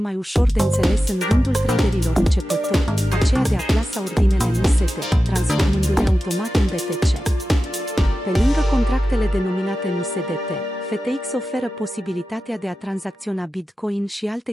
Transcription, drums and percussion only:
0.36 kick loud
0.36 closed hi-hat medium
0.36 cabasa soft
0.50 closed hi-hat medium
0.60 open hi-hat loud
0.60 cabasa medium
0.73 cabasa soft
0.83 kick loud
0.83 snare loud
0.83 closed hi-hat medium
0.83 cabasa soft
0.97 closed hi-hat medium
1.07 open hi-hat medium
1.07 cabasa medium
1.21 closed hi-hat soft
1.21 cabasa soft
1.31 kick loud
1.31 closed hi-hat medium
1.31 cabasa soft
1.45 closed hi-hat medium
1.55 cross-stick medium
1.55 open hi-hat loud
1.55 cabasa medium
1.69 cabasa soft
1.79 kick loud
1.79 snare loud
1.79 closed hi-hat medium
1.79 cabasa soft
1.93 closed hi-hat medium
2.03 open hi-hat medium
2.03 cabasa medium
2.16 closed hi-hat soft
2.16 cabasa soft
2.26 kick loud
2.26 closed hi-hat medium
2.26 cabasa soft
2.40 closed hi-hat medium
2.50 open hi-hat loud
2.50 cabasa medium
2.64 cabasa soft
2.74 kick loud
2.74 snare loud
2.74 closed hi-hat medium
2.74 cabasa soft
2.88 closed hi-hat medium
2.98 open hi-hat loud
2.98 cabasa medium
3.12 closed hi-hat soft
3.12 cabasa soft
3.22 kick loud
3.22 snare medium
3.22 closed hi-hat medium
3.22 cabasa soft
3.35 closed hi-hat medium
3.45 kick medium
3.45 cross-stick medium
3.45 open hi-hat loud
3.45 cabasa medium
3.59 cabasa soft
3.69 kick loud
3.69 snare loud
3.69 closed hi-hat medium
3.69 cabasa soft
3.83 closed hi-hat medium
3.93 open hi-hat loud
3.93 cabasa medium
4.07 closed hi-hat soft
4.07 cabasa soft
4.17 kick loud
4.17 closed hi-hat medium
4.17 cabasa soft
4.31 closed hi-hat medium
4.41 open hi-hat loud
4.41 cabasa medium
4.54 cabasa soft
4.64 kick loud
4.64 snare loud
4.64 closed hi-hat medium
4.64 cabasa soft
4.78 closed hi-hat soft
4.88 open hi-hat loud
4.88 cabasa medium
5.02 closed hi-hat soft
5.02 cabasa soft
5.12 kick loud
5.12 closed hi-hat medium
5.12 cabasa soft
5.26 closed hi-hat medium
5.36 cross-stick medium
5.36 open hi-hat loud
5.36 cabasa medium
5.50 cabasa soft
5.59 kick loud
5.59 snare loud
5.59 closed hi-hat medium
5.59 cabasa soft
5.73 closed hi-hat medium
5.83 open hi-hat loud
5.83 cabasa medium
5.97 closed hi-hat soft
5.97 cabasa soft
6.07 kick loud
6.07 closed hi-hat medium
6.07 cabasa soft
6.21 closed hi-hat medium
6.31 open hi-hat loud
6.31 cabasa medium
6.45 cabasa soft
6.55 kick loud
6.55 snare loud
6.55 closed hi-hat medium
6.55 cabasa soft
6.69 closed hi-hat medium
6.79 open hi-hat loud
6.79 cabasa medium
6.92 closed hi-hat soft
6.92 cabasa soft
7.02 kick loud
7.02 snare medium
7.02 closed hi-hat medium
7.02 cabasa soft
7.16 closed hi-hat medium
7.26 kick medium
7.26 cross-stick medium
7.26 open hi-hat loud
7.26 cabasa medium
7.40 closed hi-hat soft
7.40 cabasa soft
7.50 kick loud
7.50 snare loud
7.50 closed hi-hat medium
7.50 cabasa soft
7.64 closed hi-hat medium
7.74 open hi-hat loud
7.74 cabasa medium
7.88 closed hi-hat soft
7.88 cabasa soft
7.98 kick loud
7.98 snare medium
8.35 kick loud
8.35 crash medium

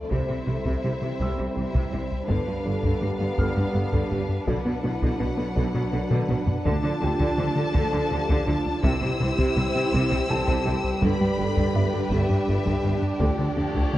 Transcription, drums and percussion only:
0.11 taiko medium
0.65 taiko medium
1.20 taiko medium
1.75 taiko medium
2.29 taiko medium
2.83 taiko medium
3.38 taiko medium
3.93 taiko medium
4.47 taiko medium
5.02 taiko medium
5.56 taiko medium
6.11 taiko mid medium
6.29 taiko low-mid medium
6.47 taiko low medium
6.66 taiko medium
7.20 taiko medium
7.75 taiko medium
8.29 taiko medium
8.84 taiko medium
9.39 taiko medium
9.93 taiko medium
10.48 taiko medium
11.02 taiko medium
11.57 taiko medium
12.11 taiko medium
12.66 taiko medium
13.20 taiko medium
13.75 taiko medium

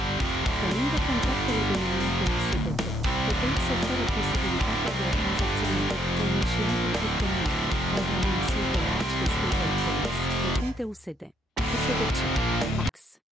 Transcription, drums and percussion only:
0.20 kick loud
0.20 open hi-hat medium
0.46 kick loud
0.46 open hi-hat medium
0.71 snare loud
0.71 open hi-hat medium
0.97 kick loud
0.97 open hi-hat medium
1.23 kick medium
1.23 open hi-hat medium
1.48 open hi-hat medium
1.75 snare loud
1.75 open hi-hat medium
2.00 open hi-hat medium
2.26 kick medium
2.26 open hi-hat medium
2.52 kick medium
2.52 open hi-hat medium
2.79 snare loud
2.79 open hi-hat medium
3.03 kick medium
3.03 open hi-hat medium
3.30 kick loud
3.30 open hi-hat medium
3.57 kick medium
3.57 open hi-hat soft
3.82 snare loud
3.82 open hi-hat medium
4.08 kick loud
4.08 open hi-hat soft
4.35 kick medium
4.35 open hi-hat medium
4.61 kick loud
4.61 open hi-hat medium
4.88 snare loud
4.88 open hi-hat medium
5.13 kick medium
5.13 open hi-hat soft
5.39 kick loud
5.39 open hi-hat medium
5.65 open hi-hat medium
5.90 snare loud
5.90 open hi-hat medium
6.17 open hi-hat soft
6.42 kick loud
6.42 open hi-hat medium
6.69 open hi-hat medium
6.94 snare loud
6.94 open hi-hat medium
7.20 kick medium
7.20 open hi-hat medium
7.46 kick loud
7.46 open hi-hat medium
7.72 kick medium
7.72 open hi-hat soft
7.97 snare loud
7.97 open hi-hat medium
8.23 kick medium
8.23 open hi-hat soft
8.48 kick loud
8.48 open hi-hat medium
8.74 kick loud
8.74 open hi-hat medium
9.00 snare loud
9.00 open hi-hat medium
9.26 kick loud
9.26 open hi-hat soft
9.52 kick loud
9.52 open hi-hat medium
9.78 open hi-hat medium
10.05 snare loud
10.05 open hi-hat medium
10.30 open hi-hat medium
10.56 kick medium
10.56 crash medium
11.58 kick loud
11.58 crash loud
11.58 crash medium
11.84 crash medium
12.10 kick loud
12.10 crash medium
12.36 kick loud
12.36 crash medium
12.61 snare loud
12.61 crash medium

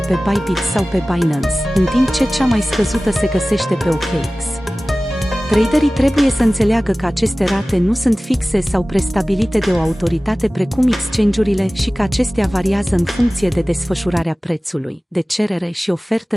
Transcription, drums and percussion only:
0.04 closed hi-hat medium
0.35 kick medium
0.35 cross-stick medium
0.35 closed hi-hat medium
0.47 closed hi-hat medium
0.57 snare loud
0.57 clap loud
0.79 kick loud
0.79 closed hi-hat medium
1.22 cross-stick loud
1.22 closed hi-hat medium
1.33 closed hi-hat medium
1.43 kick loud
1.43 closed hi-hat medium
1.76 kick medium
1.76 closed hi-hat medium
2.08 kick medium
2.08 cross-stick medium
2.08 closed hi-hat medium
2.19 closed hi-hat medium
2.30 closed hi-hat medium
2.51 kick loud
2.63 closed hi-hat medium
2.72 snare loud
2.72 clap medium
2.84 kick medium
2.94 cross-stick loud
2.94 open hi-hat medium
3.16 kick loud
3.16 closed hi-hat medium
3.49 closed hi-hat medium
3.81 kick medium
3.81 cross-stick medium
3.81 closed hi-hat medium
3.92 closed hi-hat medium
4.02 snare loud
4.02 clap loud
4.24 kick loud
4.24 closed hi-hat medium
4.67 cross-stick loud
4.67 closed hi-hat medium
4.79 closed hi-hat medium
4.89 kick loud
4.89 closed hi-hat medium
5.22 kick medium
5.22 closed hi-hat medium
5.53 kick medium
5.53 cross-stick medium
5.53 closed hi-hat medium
5.65 closed hi-hat medium
5.75 closed hi-hat medium
5.97 kick loud
6.08 closed hi-hat medium
6.18 snare loud
6.18 clap medium
6.30 kick medium
6.40 cross-stick medium
6.40 open hi-hat medium
6.61 kick loud
6.61 closed hi-hat medium
6.94 closed hi-hat medium
7.26 kick medium
7.26 closed hi-hat medium
7.37 closed hi-hat medium
7.47 snare loud
7.47 clap loud
7.69 kick loud
7.69 closed hi-hat medium
8.12 closed hi-hat medium
8.24 closed hi-hat medium
8.34 kick loud
8.34 closed hi-hat medium
8.67 kick medium
8.67 closed hi-hat medium
8.99 kick medium
8.99 closed hi-hat medium
9.10 closed hi-hat medium
9.20 closed hi-hat medium
9.42 kick loud
9.53 closed hi-hat medium
9.63 snare loud
9.63 clap medium
9.75 kick medium
9.85 open hi-hat medium
10.07 kick loud
10.07 closed hi-hat medium
10.40 closed hi-hat medium
10.71 kick medium
10.71 closed hi-hat medium
10.83 closed hi-hat medium
10.93 snare loud
10.93 clap medium
11.15 kick medium
11.15 closed hi-hat medium
11.58 closed hi-hat medium
11.69 closed hi-hat medium
11.79 kick loud
11.79 closed hi-hat medium
12.12 kick medium
12.12 closed hi-hat medium
12.44 kick medium
12.44 closed hi-hat medium
12.55 closed hi-hat medium
12.66 closed hi-hat medium
12.87 kick medium
12.99 closed hi-hat medium
13.08 snare loud
13.08 clap medium
13.20 kick medium
13.30 open hi-hat medium
13.52 kick loud
13.52 closed hi-hat medium
13.85 closed hi-hat medium
14.17 kick medium
14.17 closed hi-hat medium

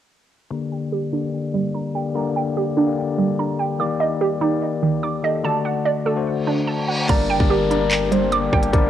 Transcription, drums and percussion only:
7.09 kick loud
7.09 closed hi-hat medium
7.09 crash loud
7.40 kick loud
7.71 closed hi-hat medium
7.91 clap loud
7.91 closed hi-hat medium
8.12 closed hi-hat medium
8.32 closed hi-hat medium
8.53 kick medium
8.53 cross-stick medium
8.63 closed hi-hat medium
8.73 kick loud
8.73 closed hi-hat medium

